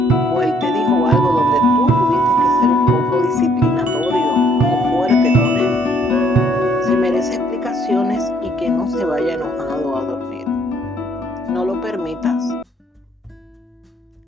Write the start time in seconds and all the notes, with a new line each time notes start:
Already playing: B3 D4 E4 F#4
0.10 E4 F#5, frame drum
0.36 F#4
0.61 D4 A5 A7
0.87 B3, frame drum
1.12 D4 B5, frame drum
1.37 D4
1.63 B3
1.87 E4 B5, frame drum
2.13 F#4
2.37 D4
2.62 B3, frame drum
2.87 F#4, frame drum
3.12 F#4
3.37 B3
3.62 E4, frame drum
3.86 F#4 F#7
4.03 A7
4.10 D4 A5
4.35 B3, frame drum
4.60 D4 F#5, frame drum
4.84 D4
5.08 B3 E5 C#7
5.25 E7
5.34 E4 D5, frame drum
5.45 F#7
5.60 F#4
5.85 D4
6.10 B3 C#5
6.35 F#4, frame drum
6.61 F#4
6.88 B3
7.13 D4 E5
7.40 E4
7.65 D4 F#5
7.90 B3
8.16 E4 E5
8.41 E4
8.67 B3
8.93 E4 B4
9.19 F#4
9.44 E4 C#5
9.69 C#4
9.95 E4
10.21 E4
10.46 B3
10.71 D4
10.97 E4
11.22 D4
11.48 B3
11.73 E4
11.99 E4
12.24 B3
12.50 E4